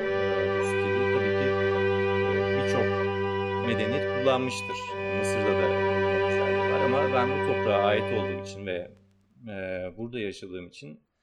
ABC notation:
X:1
M:4/4
L:1/16
Q:1/4=47
K:G
V:1 name="Violin"
B12- B2 z2 | d16 |]
V:2 name="Violin"
d2 B2 d2 B2 d2 B2 d2 B2 | B16 |]
V:3 name="Viola"
G12- G2 z2 | G16 |]
V:4 name="Cello" clef=bass
G,,12- G,,3 z | G,,16 |]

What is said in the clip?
e, bu stili tabii ki e, birçok medeniyet kullanmıştır. Yani Mısır'da da bunun benzerleri var ama ben bu toprağa ait olduğu için ve e, burada yaşadığım için